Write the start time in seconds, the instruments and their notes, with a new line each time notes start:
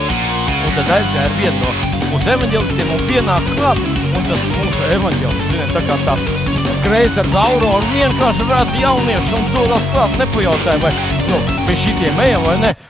Already playing: string section F#3 C#4 A#4, lead electric guitar C#5
0.09 picked electric bass A#1, distorted electric guitar A#2, lead electric guitar F#5, kick, crash
0.29 crash
0.47 picked electric bass C#2, distorted electric guitar C#3, kick, crash
0.66 picked electric bass F#1, distorted electric guitar F#2, kick, crash
0.87 picked electric bass G1, distorted electric guitar G2, snare
1.25 kick
1.44 snare
1.63 picked electric bass F#1, distorted electric guitar F#2 C#3 F#3, kick, crash
1.83 distorted electric guitar F#2 C#3, lead electric guitar G5, kick
1.93 distorted electric guitar F#2 C#3, lead electric guitar F5, kick
2.01 picked electric bass F#1, distorted electric guitar F#2 C#3, lead electric guitar F#5, snare, crash
2.12 lead electric guitar E5
2.21 distorted electric guitar F#2 C#3, lead electric guitar F#5, kick
2.29 distorted electric guitar C#3, lead electric guitar G5
2.33 distorted electric guitar F#2, lead electric guitar D5
2.41 picked electric bass F#1, distorted electric guitar F#2 C#3, lead electric guitar C#5, kick, crash
2.50 lead electric guitar D5
2.60 distorted electric guitar F#2 C#3, lead electric guitar B4, kick
2.70 distorted electric guitar F#2 C#3, lead electric guitar A4, kick
2.79 picked electric bass F#1, distorted electric guitar F#2 C#3, lead electric guitar A#4, snare, crash
2.89 distorted electric guitar F#2 C#3
2.99 picked electric bass F#1, distorted electric guitar F#2 C#3, kick
3.09 distorted electric guitar F#2 C#3, lead electric guitar G4, kick
3.18 picked electric bass F#1, distorted electric guitar F#2 C#3, lead electric guitar F#4, kick, crash
3.28 lead electric guitar G4
3.37 picked electric bass F#1, distorted electric guitar F#2 C#3, lead electric guitar A#4, kick
3.47 distorted electric guitar F#2 C#3, lead electric guitar B4, kick
3.57 picked electric bass F#1, distorted electric guitar F#2 C#3, lead electric guitar A#4, snare, crash
3.66 lead electric guitar G4
3.74 picked electric bass C#2, distorted electric guitar F#2 C#3, lead electric guitar F#4, kick
3.85 distorted electric guitar F#2 C#3, lead electric guitar E4
3.95 picked electric bass F#1, distorted electric guitar F#2 C#3, lead electric guitar F#4, kick, crash
4.03 lead electric guitar A#4
4.12 picked electric bass F#1, distorted electric guitar F#2 C#3, lead electric guitar C#5, kick
4.20 lead electric guitar F#5
4.25 distorted electric guitar F#2 C#3, lead electric guitar E5, kick
4.32 picked electric bass G1, distorted electric guitar G2 D3 G3, lead electric guitar D5, snare, crash
4.43 distorted electric guitar G2 D3, lead electric guitar G4
4.51 picked electric bass E1, distorted electric guitar G2 D3, lead electric guitar A#4, kick
4.63 distorted electric guitar G2 D3, lead electric guitar D5, kick
4.71 picked electric bass F#1, distorted electric guitar F#2 C#3 F#3, lead electric guitar C#5, kick, crash
4.91 distorted electric guitar F#2 C#3, kick
5.01 distorted electric guitar F#2 C#3, kick
5.11 picked electric bass F#1, distorted electric guitar F#2 C#3, snare, crash
5.29 distorted electric guitar F#2 C#3, lead electric guitar B4, kick
5.39 distorted electric guitar F#2 C#3, lead electric guitar A4
5.49 picked electric bass F#1, distorted electric guitar F#2 C#3, lead electric guitar A#4, kick, crash
5.60 lead electric guitar B4
5.68 distorted electric guitar F#2 C#3, lead electric guitar C#5, kick
5.78 distorted electric guitar F#2 C#3, lead electric guitar D5, kick
5.86 picked electric bass F#1, distorted electric guitar F#2 C#3, lead electric guitar C#5, snare, crash
5.97 distorted electric guitar F#2 C#3
6.07 picked electric bass F#1, distorted electric guitar F#2 C#3, kick
6.16 distorted electric guitar F#2 C#3, lead electric guitar B4, kick
6.26 picked electric bass F#1, distorted electric guitar F#2 C#3, lead electric guitar A#4, kick, crash
6.37 lead electric guitar B4
6.46 picked electric bass F#1, distorted electric guitar F#2 C#3, lead electric guitar C#5, kick
6.56 distorted electric guitar F#2 C#3, lead electric guitar D5, kick
6.65 picked electric bass F#1, distorted electric guitar F#2 C#3, lead electric guitar C#5, snare, crash
6.75 lead electric guitar D5
6.84 picked electric bass C#2, distorted electric guitar F#2 C#3, lead electric guitar F#5, kick
6.96 distorted electric guitar F#2 C#3, lead electric guitar E5
7.04 picked electric bass F#1, distorted electric guitar F#2 C#3, lead electric guitar F#5, kick, crash
7.24 picked electric bass C#2, distorted electric guitar F#2 C#3, kick
7.32 distorted electric guitar F#2 C#3, lead electric guitar A#5, kick
7.42 picked electric bass D2, distorted electric guitar D3 A3 D4, lead electric guitar A5, snare, crash
7.52 distorted electric guitar D3 A3, lead electric guitar G5
7.61 picked electric bass A2, distorted electric guitar D3 A3, lead electric guitar A5, kick
7.71 distorted electric guitar D3 A3, lead electric guitar B5, kick
7.81 picked electric bass F#1, distorted electric guitar F#2 C#3 F#3, string section F#3 C#4 F#4 A#4, lead electric guitar A#5, kick, crash
7.91 lead electric guitar B5
8.01 distorted electric guitar F#2 C#3, lead electric guitar C#6, kick
8.10 distorted electric guitar F#2 C#3, lead electric guitar B5, kick
8.20 picked electric bass F#1, distorted electric guitar F#2 C#3, lead electric guitar A#5, snare, crash
8.40 distorted electric guitar F#2 C#3, kick
8.50 distorted electric guitar F#2 C#3, lead electric guitar G5
8.59 picked electric bass F#1, distorted electric guitar F#2 C#3, lead electric guitar F#5, kick, crash
8.69 lead electric guitar G5
8.78 distorted electric guitar F#2 C#3, lead electric guitar A#5, kick
8.88 distorted electric guitar F#2 C#3, lead electric guitar B5, kick
8.97 picked electric bass F#1, distorted electric guitar F#2 C#3, lead electric guitar A#5, snare, crash
9.07 distorted electric guitar F#2 C#3, lead electric guitar G5
9.17 picked electric bass F#1, distorted electric guitar F#2 C#3, lead electric guitar F#5, kick
9.27 distorted electric guitar F#2 C#3, lead electric guitar E5, kick
9.36 picked electric bass F#1, distorted electric guitar F#2 C#3, lead electric guitar F#5, kick, crash
9.47 lead electric guitar A#4
9.56 picked electric bass F#1, distorted electric guitar F#2 C#3, lead electric guitar C#5, kick
9.65 distorted electric guitar F#2 C#3, lead electric guitar F#5, kick
9.75 picked electric bass F#1, distorted electric guitar F#2 C#3, lead electric guitar E5, snare, crash
9.94 picked electric bass C#2, distorted electric guitar F#2 C#3, kick
10.04 distorted electric guitar F#2 C#3
10.14 picked electric bass F#1, distorted electric guitar F#2 C#3, kick, crash
10.33 picked electric bass A#1, distorted electric guitar F#2 C#3, kick
10.42 distorted electric guitar F#2 C#3, kick
10.51 picked electric bass G1, distorted electric guitar G2 D3 G3, string section G3 D4 G4, snare, crash
10.61 distorted electric guitar G2 D3, lead electric guitar A#4
10.71 picked electric bass D2, distorted electric guitar G2 D3, lead electric guitar D5, kick
10.80 distorted electric guitar G2 D3, lead electric guitar G5, kick
10.90 picked electric bass F#1, distorted electric guitar F#2 C#3 F#3, string section F#3 C#4 F#4 A#4, lead electric guitar F#5, kick, crash
10.98 lead electric guitar G5
11.04 lead electric guitar F#5
11.09 distorted electric guitar F#2 C#3, lead electric guitar E5, kick
11.19 distorted electric guitar F#2 C#3, lead electric guitar D5, kick
11.29 picked electric bass F#1, distorted electric guitar F#2 C#3, lead electric guitar C#5, snare, crash
11.39 lead electric guitar D5
11.48 distorted electric guitar F#2 C#3, lead electric guitar E5, kick
11.58 distorted electric guitar F#2 C#3, lead electric guitar G5
11.67 picked electric bass F#1, distorted electric guitar F#2 C#3, lead electric guitar F#5, kick, crash
11.87 distorted electric guitar F#2 C#3, kick
11.96 distorted electric guitar F#2 C#3, kick
12.06 picked electric bass F#1, distorted electric guitar F#2 C#3, snare, crash
12.16 distorted electric guitar F#2 C#3
12.26 picked electric bass F#1, distorted electric guitar F#2 C#3, kick
12.36 distorted electric guitar F#2 C#3, kick
12.45 picked electric bass F#1, distorted electric guitar F#2 C#3, kick, crash
12.65 picked electric bass F#1, distorted electric guitar F#2 C#3, kick